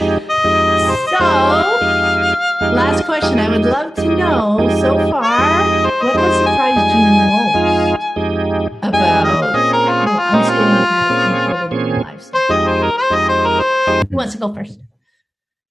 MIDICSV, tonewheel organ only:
0, 0, Header, 1, 2, 480
1, 0, Start_track
1, 0, Key_signature, -4, "minor"
1, 0, Tempo, 618557
1, 1649, Time_signature, 4, 2, 24, 8
1, 10881, End_track
2, 0, Start_track
2, 0, Title_t, "Tonewheel organ"
2, 0, Program_c, 0, 16
2, 0, Note_on_c, 0, 41, 95
2, 0, Note_on_c, 0, 56, 85
2, 0, Note_on_c, 0, 63, 80
2, 0, Note_on_c, 0, 67, 90
2, 138, Note_off_c, 0, 41, 0
2, 138, Note_off_c, 0, 56, 0
2, 141, Note_off_c, 0, 63, 0
2, 142, Note_off_c, 0, 67, 0
2, 341, Note_on_c, 0, 41, 78
2, 345, Note_on_c, 0, 56, 72
2, 350, Note_on_c, 0, 67, 91
2, 351, Note_on_c, 0, 63, 68
2, 735, Note_off_c, 0, 41, 0
2, 737, Note_off_c, 0, 56, 0
2, 740, Note_off_c, 0, 63, 0
2, 740, Note_off_c, 0, 67, 0
2, 927, Note_on_c, 0, 41, 73
2, 929, Note_on_c, 0, 56, 58
2, 934, Note_on_c, 0, 63, 63
2, 940, Note_on_c, 0, 67, 75
2, 1256, Note_off_c, 0, 41, 0
2, 1258, Note_off_c, 0, 56, 0
2, 1260, Note_off_c, 0, 63, 0
2, 1263, Note_off_c, 0, 67, 0
2, 1405, Note_on_c, 0, 41, 60
2, 1405, Note_on_c, 0, 56, 55
2, 1407, Note_on_c, 0, 63, 61
2, 1410, Note_on_c, 0, 67, 67
2, 1815, Note_off_c, 0, 41, 0
2, 1815, Note_off_c, 0, 56, 0
2, 1816, Note_off_c, 0, 63, 0
2, 1818, Note_off_c, 0, 67, 0
2, 2024, Note_on_c, 0, 41, 91
2, 2026, Note_on_c, 0, 56, 78
2, 2031, Note_on_c, 0, 63, 78
2, 2033, Note_on_c, 0, 67, 93
2, 2336, Note_off_c, 0, 41, 0
2, 2337, Note_off_c, 0, 56, 0
2, 2340, Note_off_c, 0, 63, 0
2, 2341, Note_off_c, 0, 67, 0
2, 2499, Note_on_c, 0, 41, 78
2, 2500, Note_on_c, 0, 56, 67
2, 2503, Note_on_c, 0, 63, 79
2, 2508, Note_on_c, 0, 67, 86
2, 2894, Note_off_c, 0, 41, 0
2, 2895, Note_off_c, 0, 56, 0
2, 2896, Note_off_c, 0, 63, 0
2, 2899, Note_off_c, 0, 67, 0
2, 3082, Note_on_c, 0, 56, 73
2, 3084, Note_on_c, 0, 41, 75
2, 3087, Note_on_c, 0, 67, 88
2, 3088, Note_on_c, 0, 63, 78
2, 3414, Note_off_c, 0, 56, 0
2, 3415, Note_off_c, 0, 41, 0
2, 3417, Note_off_c, 0, 63, 0
2, 3417, Note_off_c, 0, 67, 0
2, 3554, Note_on_c, 0, 41, 96
2, 3557, Note_on_c, 0, 56, 88
2, 3557, Note_on_c, 0, 63, 92
2, 3563, Note_on_c, 0, 67, 103
2, 3970, Note_off_c, 0, 41, 0
2, 3972, Note_off_c, 0, 56, 0
2, 3972, Note_off_c, 0, 63, 0
2, 3975, Note_off_c, 0, 67, 0
2, 4173, Note_on_c, 0, 41, 90
2, 4177, Note_on_c, 0, 63, 77
2, 4179, Note_on_c, 0, 56, 72
2, 4181, Note_on_c, 0, 67, 88
2, 4572, Note_off_c, 0, 41, 0
2, 4574, Note_off_c, 0, 63, 0
2, 4575, Note_off_c, 0, 56, 0
2, 4575, Note_off_c, 0, 67, 0
2, 4764, Note_on_c, 0, 41, 71
2, 4766, Note_on_c, 0, 56, 67
2, 4767, Note_on_c, 0, 63, 70
2, 4775, Note_on_c, 0, 67, 81
2, 5096, Note_off_c, 0, 41, 0
2, 5096, Note_off_c, 0, 56, 0
2, 5097, Note_off_c, 0, 63, 0
2, 5101, Note_off_c, 0, 67, 0
2, 5245, Note_on_c, 0, 41, 69
2, 5245, Note_on_c, 0, 56, 58
2, 5249, Note_on_c, 0, 63, 57
2, 5250, Note_on_c, 0, 55, 78
2, 5656, Note_off_c, 0, 41, 0
2, 5656, Note_off_c, 0, 56, 0
2, 5658, Note_off_c, 0, 63, 0
2, 5659, Note_off_c, 0, 55, 0
2, 5850, Note_on_c, 0, 56, 78
2, 5851, Note_on_c, 0, 41, 86
2, 5858, Note_on_c, 0, 63, 74
2, 5863, Note_on_c, 0, 65, 90
2, 6170, Note_off_c, 0, 41, 0
2, 6170, Note_off_c, 0, 56, 0
2, 6174, Note_off_c, 0, 63, 0
2, 6176, Note_off_c, 0, 65, 0
2, 6334, Note_on_c, 0, 41, 74
2, 6334, Note_on_c, 0, 56, 76
2, 6334, Note_on_c, 0, 63, 65
2, 6338, Note_on_c, 0, 67, 82
2, 6732, Note_off_c, 0, 41, 0
2, 6733, Note_off_c, 0, 56, 0
2, 6733, Note_off_c, 0, 63, 0
2, 6734, Note_off_c, 0, 67, 0
2, 6927, Note_on_c, 0, 56, 67
2, 6929, Note_on_c, 0, 41, 66
2, 6929, Note_on_c, 0, 63, 60
2, 6934, Note_on_c, 0, 55, 75
2, 7257, Note_off_c, 0, 56, 0
2, 7258, Note_off_c, 0, 41, 0
2, 7258, Note_off_c, 0, 63, 0
2, 7261, Note_off_c, 0, 55, 0
2, 7400, Note_on_c, 0, 60, 71
2, 7401, Note_on_c, 0, 46, 72
2, 7404, Note_on_c, 0, 61, 68
2, 7407, Note_on_c, 0, 68, 84
2, 7814, Note_off_c, 0, 46, 0
2, 7814, Note_off_c, 0, 60, 0
2, 7816, Note_off_c, 0, 61, 0
2, 7817, Note_off_c, 0, 68, 0
2, 8017, Note_on_c, 0, 46, 83
2, 8023, Note_on_c, 0, 60, 69
2, 8023, Note_on_c, 0, 61, 71
2, 8028, Note_on_c, 0, 67, 86
2, 8414, Note_off_c, 0, 46, 0
2, 8417, Note_off_c, 0, 60, 0
2, 8417, Note_off_c, 0, 61, 0
2, 8419, Note_off_c, 0, 67, 0
2, 8610, Note_on_c, 0, 46, 66
2, 8610, Note_on_c, 0, 60, 62
2, 8613, Note_on_c, 0, 68, 79
2, 8618, Note_on_c, 0, 61, 58
2, 8939, Note_off_c, 0, 46, 0
2, 8939, Note_off_c, 0, 60, 0
2, 8940, Note_off_c, 0, 68, 0
2, 8942, Note_off_c, 0, 61, 0
2, 9087, Note_on_c, 0, 60, 72
2, 9088, Note_on_c, 0, 46, 76
2, 9088, Note_on_c, 0, 61, 81
2, 9092, Note_on_c, 0, 68, 88
2, 9328, Note_off_c, 0, 60, 0
2, 9329, Note_off_c, 0, 46, 0
2, 9329, Note_off_c, 0, 61, 0
2, 9331, Note_off_c, 0, 68, 0
2, 9691, Note_on_c, 0, 41, 70
2, 9695, Note_on_c, 0, 56, 67
2, 9697, Note_on_c, 0, 63, 63
2, 9700, Note_on_c, 0, 67, 83
2, 10010, Note_off_c, 0, 41, 0
2, 10012, Note_off_c, 0, 56, 0
2, 10013, Note_off_c, 0, 63, 0
2, 10015, Note_off_c, 0, 67, 0
2, 10167, Note_on_c, 0, 41, 67
2, 10169, Note_on_c, 0, 56, 63
2, 10172, Note_on_c, 0, 63, 62
2, 10177, Note_on_c, 0, 67, 67
2, 10568, Note_off_c, 0, 41, 0
2, 10569, Note_off_c, 0, 56, 0
2, 10571, Note_off_c, 0, 63, 0
2, 10573, Note_off_c, 0, 67, 0
2, 10763, Note_on_c, 0, 41, 74
2, 10765, Note_on_c, 0, 56, 63
2, 10767, Note_on_c, 0, 63, 71
2, 10769, Note_on_c, 0, 67, 75
2, 10881, Note_off_c, 0, 41, 0
2, 10881, Note_off_c, 0, 56, 0
2, 10881, Note_off_c, 0, 63, 0
2, 10881, Note_off_c, 0, 67, 0
2, 10881, End_track
0, 0, End_of_file